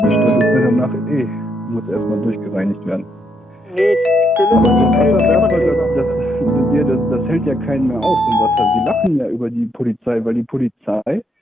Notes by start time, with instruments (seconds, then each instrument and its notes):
0.03 grand piano A2 E3 G#3 C#4 B4
0.10 vibraphone D#5
0.41 vibraphone A4
1.94 grand piano G#3 D#4 C#5
3.78 vibraphone B4
4.05 vibraphone E5
4.36 vibraphone G#5
4.51 grand piano D2 A2
4.56 grand piano E3 F#3
4.61 grand piano C4 B4
4.65 vibraphone F#5
4.93 vibraphone D5
5.19 vibraphone E5
5.50 vibraphone B4
6.45 grand piano A2 D3 E3 B3 A4
8.03 vibraphone A5
8.32 vibraphone G#5
8.57 vibraphone F#5
8.87 vibraphone E5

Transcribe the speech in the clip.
Die Stadt ist ja danach eh, muss erstmal durchgereinigt werden. Nee, Aber so ein Wasserwerfer, das, das, das, das, hält ja keinen mehr auf, so ein Wasser. Die lachen ja über die Polizei, weil die Polizei